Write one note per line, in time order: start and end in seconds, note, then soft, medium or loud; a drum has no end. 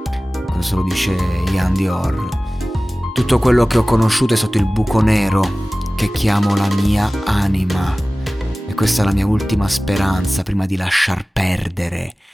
0.06 0.40 C2 loud
0.06 0.16 G5 loud
0.06 kick loud
0.06 closed hi-hat medium
0.34 0.46 C4 medium
0.34 0.46 D#4 medium
0.34 0.46 G4 medium
0.34 0.46 A#4 medium
0.34 closed hi-hat medium
0.48 0.83 A#1 medium
0.48 0.59 A#5 medium
0.48 kick medium
0.63 closed hi-hat medium
0.77 0.87 C6 medium
0.91 1.14 A#1 medium
0.91 1.02 C4 medium
0.91 1.02 D#4 medium
0.91 1.02 G4 medium
0.91 1.02 A#4 medium
0.91 1.01 C#6 medium
0.91 snare loud
0.91 clap medium
0.91 closed hi-hat medium
1.19 1.53 C2 loud
1.19 1.59 C6 medium
1.19 closed hi-hat medium
1.47 1.53 G4 medium
1.47 1.53 A#4 medium
1.47 snare loud
1.47 clap medium
1.47 closed hi-hat medium
1.61 1.73 C2 loud
1.61 1.73 C4 medium
1.61 1.73 D#4 medium
1.61 1.73 G4 medium
1.61 1.73 A#4 medium
1.61 kick medium
1.61 cross-stick medium
1.76 closed hi-hat medium
1.90 2.00 D#6 medium
2.04 2.15 C4 medium
2.04 2.15 D#4 medium
2.04 2.15 G4 medium
2.04 2.16 A#4 medium
2.04 kick loud
2.04 closed hi-hat medium
2.18 2.28 C6 medium
2.32 2.67 F1 loud
2.32 2.43 G#5 medium
2.32 kick loud
2.32 closed hi-hat medium
2.60 2.72 C4 medium
2.60 2.72 D#4 medium
2.60 2.72 F4 medium
2.60 2.72 G#4 medium
2.60 closed hi-hat medium
2.75 3.09 F1 medium
2.75 2.85 A#5 medium
2.75 kick medium
2.89 closed hi-hat medium
3.03 3.13 C6 medium
3.17 3.40 F1 medium
3.17 3.28 C4 medium
3.17 3.28 D#4 medium
3.17 3.29 F4 medium
3.17 3.29 G#4 medium
3.17 3.28 C#6 medium
3.17 snare loud
3.17 clap medium
3.17 closed hi-hat medium
3.31 kick medium
3.45 3.80 F1 loud
3.45 kick medium
3.45 closed hi-hat medium
3.74 3.79 F4 medium
3.74 3.80 G#4 medium
3.74 3.84 C6 medium
3.74 kick medium
3.74 snare loud
3.74 clap medium
3.74 closed hi-hat medium
3.88 3.99 F1 loud
3.88 3.99 C4 medium
3.88 3.99 D#4 medium
3.88 3.99 F4 medium
3.88 4.00 G#4 medium
3.88 cross-stick loud
4.02 4.42 C6 medium
4.02 closed hi-hat medium
4.30 4.42 C4 medium
4.30 4.42 D#4 medium
4.30 4.42 F4 medium
4.30 4.42 G#4 medium
4.30 closed hi-hat medium
4.59 4.93 F1 loud
4.59 4.69 G#5 loud
4.59 kick loud
4.59 closed hi-hat medium
4.87 4.98 C4 medium
4.87 4.98 D#4 medium
4.87 4.98 F4 medium
4.87 4.99 G4 medium
4.87 closed hi-hat medium
5.01 5.35 G1 medium
5.01 5.11 A#5 medium
5.01 kick medium
5.16 closed hi-hat medium
5.30 5.40 C6 medium
5.43 5.66 G1 medium
5.43 5.55 C4 medium
5.43 5.55 D#4 medium
5.43 5.55 F4 medium
5.43 5.55 G#4 medium
5.43 5.54 C#6 medium
5.43 snare loud
5.43 clap medium
5.43 closed hi-hat medium
5.72 6.06 F1 loud
5.72 6.12 C6 loud
5.72 closed hi-hat medium
6.00 6.06 F4 medium
6.00 6.06 G#4 medium
6.00 snare loud
6.00 clap medium
6.00 closed hi-hat medium
6.14 6.26 F1 loud
6.14 6.26 C4 medium
6.14 6.26 D#4 medium
6.14 6.26 F4 medium
6.14 6.26 G#4 medium
6.14 kick medium
6.14 cross-stick loud
6.29 snare medium
6.29 closed hi-hat medium
6.36 snare medium
6.43 6.53 D#6 medium
6.43 snare medium
6.50 snare medium
6.57 6.68 C4 medium
6.57 6.68 D#4 medium
6.57 6.68 F4 medium
6.57 6.68 G#4 medium
6.57 snare medium
6.57 closed hi-hat medium
6.64 snare medium
6.71 6.81 C6 medium
6.71 snare medium
6.78 snare medium
6.85 7.19 C2 loud
6.85 10.38 D#3 medium
6.85 10.38 G3 medium
6.85 10.38 A#3 medium
6.85 10.38 C4 medium
6.85 10.38 G4 medium
6.85 kick loud
6.85 closed hi-hat medium
6.85 crash loud
7.13 7.25 C4 medium
7.13 7.25 D#4 medium
7.13 7.25 G4 medium
7.13 7.25 A#4 loud
7.13 closed hi-hat medium
7.27 7.62 C2 medium
7.27 kick medium
7.42 closed hi-hat medium
7.70 7.93 C#2 medium
7.70 7.81 C4 medium
7.70 7.81 D#4 medium
7.70 7.82 G4 medium
7.70 7.82 A#4 loud
7.70 snare loud
7.70 clap medium
7.70 closed hi-hat medium
7.84 kick medium
7.98 8.33 C2 loud
7.98 kick medium
7.98 closed hi-hat medium
8.27 8.38 C4 medium
8.27 8.38 D#4 medium
8.27 8.38 G4 medium
8.27 8.38 A#4 loud
8.27 kick medium
8.27 snare loud
8.27 clap medium
8.27 closed hi-hat medium
8.41 8.52 A#1 medium
8.41 cross-stick loud
8.55 closed hi-hat medium
8.83 9.06 A#1 medium
8.83 8.95 C4 medium
8.83 8.95 D#4 medium
8.83 8.95 G4 medium
8.83 8.95 A#4 loud
8.83 closed hi-hat medium
9.11 9.46 C2 loud
9.11 kick loud
9.11 closed hi-hat medium
9.40 9.51 C4 medium
9.40 9.51 D#4 medium
9.40 9.51 G4 medium
9.40 9.51 A#4 loud
9.40 closed hi-hat medium
9.54 9.88 C2 medium
9.54 kick medium
9.68 closed hi-hat medium
9.96 10.19 C#2 medium
9.96 10.08 C4 medium
9.96 10.08 D#4 medium
9.96 10.08 G4 medium
9.96 10.08 A#4 loud
9.96 snare loud
9.96 clap medium
9.96 closed hi-hat medium
10.25 10.38 C2 loud
10.25 closed hi-hat medium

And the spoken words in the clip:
Questo lo dice Ian Dior. Tutto quello che ho conosciuto è stato il buco nero che chiamo la mia anima. E questa è la mia ultima speranza prima di lasciar perdere.